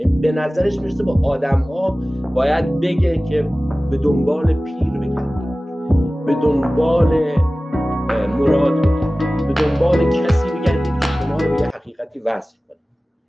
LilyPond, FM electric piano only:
\new Staff \with { instrumentName = "FM electric piano" } { \time 4/4 \key b \major \tempo 4 = 82 <dis b cis' ais'>2.~ <dis b cis' ais'>8 <e cis' dis' b'>8~ | <e cis' dis' b'>4. <fis b e' gis'>2~ <fis b e' gis'>8 | <dis b cis' ais'>2.~ <dis b cis' ais'>8 <e cis' b' dis''>8~ | <e cis' b' dis''>4. <fis b e' gis'>2~ <fis b e' gis'>8 | }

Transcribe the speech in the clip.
یعنی به نظرش می‌رسه با آدم ها باید بگه که به دنبال پیر بگردید به دنبال مراد بگردید. به دنبال کسی بگردید که شما رو به یه حقیقتی وصل کنه.